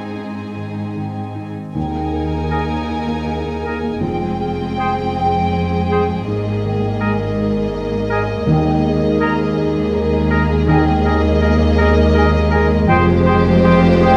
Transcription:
Already playing: G#2 G#3 C4 D#4 G#4 G#5
0.15 C4 G#4
0.55 D#3 C4
0.95 D#3 C4
1.35 C4 D#4
1.74 D#2 D#3 A#3 D#4 G#4 A#4 G#5
1.93 A#3
2.13 A#3 A#4
2.33 A#3
2.51 D#4 G#4 A#4 G#5
2.70 A#3
2.90 D#4 G#4
3.07 A#3
3.26 G#4 A#4
3.45 A#3
3.63 D#4 G#4 A#4 G#5
3.83 A#3
4.01 F1 F2 F3 G#3 C4 G#4 G5
4.21 G#3
4.40 F4 G#4
4.59 G#3
4.77 G#3 G#4 C5 G5
4.97 G#3
5.16 G5
5.35 G#3
5.53 C5
5.72 G#3
5.87 G#3 G#4 G5
5.92 C5
6.09 G#3
6.25 G#1 G#2 A#3 A#4 D#5
6.45 G#3
6.63 D#3 G#4
6.82 G#3
7.00 G#3 G#4 A#4 G#5
7.19 G#3
7.37 G#4
7.57 G#3
7.74 A#4
7.92 G#3
8.10 G#3 G#4 A#4 G#5
8.29 G#3
8.46 D#2 D#3 G#3 G#4
8.66 G#3
8.84 D#4 G#4
9.01 G#3
9.20 G#3 G#4 A#4 A#5
9.39 G#3
9.56 G#4
9.75 G#3
9.94 A#4
10.12 G#3
10.30 G#3 G#4 A#4 A#5
10.48 G#3
10.67 D#2 D#3 G#3 A#3 G#4 A#4 D#5 G#5
10.87 G#3
11.05 D#4 G#4 A#4 G#5
11.23 G#3
11.40 G#3 G#4 A#4 G#5
11.61 G#3
11.78 G#4 A#4 G#5
11.98 G#3
12.14 G#4 A#4 G#5
12.35 G#3
12.51 G#3 G#4 A#4 G#5
12.71 G#3
12.88 F1 F2 F3 G#3 F4 G4 G#4 C5 G5
13.10 G#3
13.26 G#3 G#4 C5 G5
13.46 G#3
13.64 F4 G#4 C5 G5
13.83 G#3
14.01 F4 G#4 C5 G5

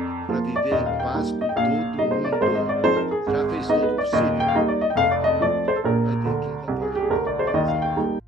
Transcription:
Already playing: F2 A#4 D5
0.29 F3 A#3 F4
0.56 D5
0.71 D#1 D#2 D#5
0.86 F5
1.00 G5
1.14 G3 A#3 D#4
1.41 D#5
1.49 G5
1.56 A#1 A#2 F5
1.98 G3 A#3 D#4 D#5
2.11 C5
2.24 D5
2.32 A#4
2.41 G#1 G#2 C5
2.55 D#5
2.69 D5
2.84 F3 C4 D#4 C5
2.96 A#4
3.11 G#4
3.27 G#1 G#2
3.69 G#3 B3 D#4 D#5
3.82 B4
3.98 D5
4.13 D#1 D#2 D#5
4.40 G5
4.48 F5
4.55 G3 A#3 D#4 D#5
4.68 D5
4.81 D#5
4.90 G5
4.96 F1 F2 F5
5.11 D5
5.24 D#5
5.41 F3 A3 C4 D5
5.68 C5
5.76 A4
5.84 A#1 A#2 A#4
6.25 D2 D3
6.68 C2 C3
6.82 G#4
6.96 G4
7.02 G#4
7.10 D2 D3 A#4
7.26 D5
7.39 C5
7.47 D5
7.54 D#2 D#3 D#5
7.68 F5
7.82 G5
7.96 G3 A#3 D#4

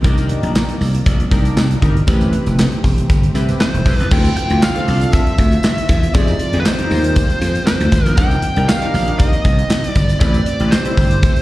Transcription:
Already playing: D#3
0.03 C2 C3 A#3 D4 D#4 G4 A#4 D5, kick, closed hi-hat, tambourine
0.17 closed hi-hat, tambourine
0.29 closed hi-hat
0.43 A#1, closed hi-hat
0.55 snare, clap, tambourine
0.69 closed hi-hat
0.81 C2, open hi-hat, tambourine
0.94 closed hi-hat
1.06 A#1, kick, closed hi-hat, tambourine
1.20 closed hi-hat
1.31 C2 D4 D#4 G4 A#4, kick, closed hi-hat, tambourine
1.45 closed hi-hat, tambourine
1.56 C2, snare, clap, tambourine
1.71 closed hi-hat
1.81 G1 D4 D#4 G4 A#4, kick, closed hi-hat, tambourine
1.97 closed hi-hat
2.07 A1 C3 A3 C4 E4 G4 B4, kick, closed hi-hat, tambourine
2.21 closed hi-hat, tambourine
2.33 closed hi-hat
2.46 F1, closed hi-hat, tambourine
2.59 snare, clap, tambourine
2.72 closed hi-hat
2.84 E1, kick, open hi-hat, tambourine
2.98 closed hi-hat
3.09 G1, kick, closed hi-hat, tambourine
3.23 closed hi-hat
3.34 C2 C4 E4 G4 B4, closed hi-hat, tambourine
3.48 closed hi-hat, tambourine
3.60 C5, snare, clap, tambourine
3.74 E1, closed hi-hat
3.85 B1 C4 E4 G4 B4, kick, open hi-hat, tambourine
4.00 C2 B4, closed hi-hat
4.11 D2 D3 F3 C4 E4 F4 A4 G5, kick, crash, tambourine
4.25 closed hi-hat, tambourine
4.37 G5, closed hi-hat
4.50 D2 C4 E4 F4 G4, closed hi-hat
4.62 F5, snare, clap, tambourine
4.75 C4 D4 F4 A4, closed hi-hat
4.88 C2, open hi-hat, tambourine
5.01 closed hi-hat
5.13 E5, kick, closed hi-hat, tambourine
5.27 closed hi-hat
5.38 D2, kick, closed hi-hat, tambourine
5.52 closed hi-hat, tambourine
5.63 snare, clap, tambourine
5.78 closed hi-hat
5.89 E2, kick, closed hi-hat, tambourine
6.03 closed hi-hat
6.14 F2 D#3 G3 G#3 C4 D#4 F4 G4 G#4 D5, kick, closed hi-hat, tambourine
6.27 closed hi-hat, tambourine
6.39 closed hi-hat
6.53 F2 C4 D#4 G4 G#4, closed hi-hat
6.60 B4
6.65 C5, snare, clap, tambourine
6.78 C4 D#4 G4 A#4, closed hi-hat
6.90 D#2, open hi-hat, tambourine
7.04 closed hi-hat, tambourine
7.16 kick, closed hi-hat, tambourine
7.30 closed hi-hat
7.41 F2, closed hi-hat, tambourine
7.55 closed hi-hat, tambourine
7.67 C5, snare, clap, tambourine
7.80 D2, closed hi-hat
7.92 G#1, kick, closed hi-hat, tambourine
8.06 A#1, closed hi-hat, tambourine
8.17 C2 D#3 A#3 C4 D4 D#4 G4 A#4 G5, kick, closed hi-hat, tambourine
8.31 closed hi-hat, tambourine
8.42 closed hi-hat
8.56 C2 D4 D#4 G4 A#4, closed hi-hat
8.68 F5, snare, clap, tambourine
8.82 D4 D#4 G4 A#4, closed hi-hat
8.94 A#1, open hi-hat, tambourine
9.08 closed hi-hat
9.19 D#5, kick, closed hi-hat, tambourine
9.33 closed hi-hat
9.44 C2, kick, closed hi-hat, tambourine
9.59 closed hi-hat
9.70 snare, clap, tambourine
9.84 closed hi-hat
9.89 D5
9.95 G1, kick, closed hi-hat, tambourine
10.09 closed hi-hat, tambourine
10.20 A1 C3 A3 C4 E4 G4 B4 D5, kick, closed hi-hat, tambourine
10.34 closed hi-hat, tambourine
10.46 closed hi-hat
10.60 A1 C4 E4 G4 B4, closed hi-hat
10.71 C5, snare, clap, tambourine
10.85 C4 E4 G4 C5, closed hi-hat
10.97 G1, kick, open hi-hat, tambourine
11.11 closed hi-hat, tambourine
11.22 kick, closed hi-hat, tambourine
11.36 closed hi-hat

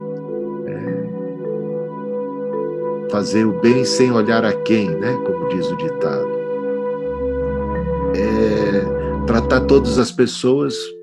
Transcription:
Already playing: D#3 G#3 C#4 F#4 B4
7.02 C#2
7.29 G#3
7.34 D#3
7.93 C#4
8.12 F#4

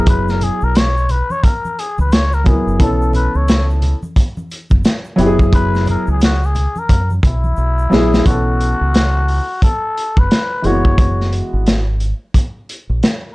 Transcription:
Already playing: F#1 F#3 B3 E4 G#4
0.06 B4, kick, closed hi-hat, shaker
0.28 A#4, snare, shaker
0.41 G#4, closed hi-hat, low conga, shaker
0.61 B1 A#4, shaker
0.75 C#5, snare, closed hi-hat, shaker
0.97 shaker
1.09 B4, closed hi-hat, low conga, shaker
1.30 C#5, high conga, shaker
1.44 A#4, kick, closed hi-hat, shaker
1.65 high conga, shaker
1.79 G#4, closed hi-hat, shaker
1.98 C#2 B4, high conga, shaker
2.12 C#5, snare, closed hi-hat, shaker
2.33 A#4, shaker
2.44 F#3 B3 E4 G#4, kick, closed hi-hat, high conga, low conga, shaker
2.48 A#4
2.67 F#1, shaker
2.78 B1 E3 B3 C#4 A4, kick, closed hi-hat, shaker
2.82 A4
3.02 shaker
3.13 B4, closed hi-hat, low conga, shaker
3.34 C#2 C#5, shaker
3.48 snare, closed hi-hat, shaker
3.70 shaker
3.82 closed hi-hat, low conga, shaker
4.03 high conga, shaker
4.16 kick, closed hi-hat, shaker
4.37 high conga, shaker
4.51 closed hi-hat, shaker
4.70 F#1, kick, high conga, shaker
4.84 snare, closed hi-hat, shaker
5.05 shaker
5.16 F#1 F#3 B3 E4 G4, closed hi-hat, high conga, low conga, shaker
5.26 G#4
5.39 kick, shaker
5.53 B4, kick, closed hi-hat, shaker
5.74 snare, shaker
5.86 closed hi-hat, low conga, shaker
5.90 A#4
6.07 C#2, shaker
6.12 G#4
6.20 F#4, snare, closed hi-hat, shaker
6.43 G#4, shaker
6.55 closed hi-hat, low conga, shaker
6.76 A#4, high conga, shaker
6.89 F#2, kick, closed hi-hat, high conga, shaker
7.10 high conga, shaker
7.23 B1 E4, kick, closed hi-hat, shaker
7.44 high conga, shaker
7.57 B1, shaker
7.78 shaker
7.90 A#1 F#3 B3 E4 G#4, snare, high conga, low conga, shaker
8.14 snare, shaker
8.25 B1 E3 B3 C#4 F#4 A4, kick, closed hi-hat
8.61 closed hi-hat
8.81 C#2
8.94 snare, closed hi-hat
9.28 open hi-hat
9.62 A4, kick, closed hi-hat
9.97 closed hi-hat
10.17 F#1 B4, kick
10.31 snare, closed hi-hat
10.62 F#1 E3 G#3 A#3 F#4 C#5, closed hi-hat
10.71 B3
10.85 kick
10.98 kick, closed hi-hat
11.21 snare
11.33 closed hi-hat
11.53 G#1
11.66 snare, closed hi-hat
12.00 closed hi-hat
12.34 kick, closed hi-hat
12.69 closed hi-hat
12.90 A#1
13.03 snare, closed hi-hat

